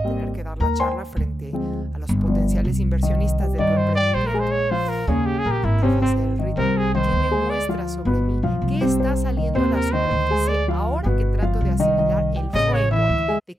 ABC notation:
X:1
M:4/4
L:1/8
Q:1/4=161
K:Cm
V:1 name="Trumpet"
z8 | z8 | z3 d c d (3c B c | _d c B A (3G A G =E _D |
C z2 B A c3 | d z6 z | z3 c B c3 | d z6 z |
z3 e ^c =e3 |]
V:2 name="Grand piano"
[G,B,Ce] z2 [Bb] [cgac'] z3 | [F,A,C] z3 [F,=B,D] z3 | [E,Ee]2 [G,Gg] [E,Ee]2 [G,Gg]2 [A,Aa]- | [A,Aa] [F,Ff]2 [_D,_D_d]2 [B,Bb]2 [C,Cc] |
[C,Cc]2 [E,Ee] [C,Cc]2 [E,Ee]2 [A,Aa]- | [A,Aa] [F,Ff]2 [=B,,=B,=B]2 [F,Ff]2 [C,Cc] | [C,Cc]2 [E,Ee] [C,Cc]2 [E,Ee]2 [A,Aa]- | [A,Aa] [F,Ff]2 [=B,,=B,=B]2 [F,Ff]2 [E,Ee] |
[E,Ee]2 [G,Gg] [_D,_D_d]2 [=E,=E=e]2 [A,Aa] |]
V:3 name="Upright bass" clef=bass
A,,,3 E,,3 D,,2- | D,,3 G,,,3 C,,2- | C,,3 G,,3 B,,,2- | B,,,3 E,,2 B,,, A,,,2- |
A,,,3 C,,3 D,,2- | D,,3 G,,,2 =B,,, C,,2- | C,,3 E,,3 D,,2- | D,,3 G,,,3 C,,2- |
C,,3 =A,,,3 D,,2 |]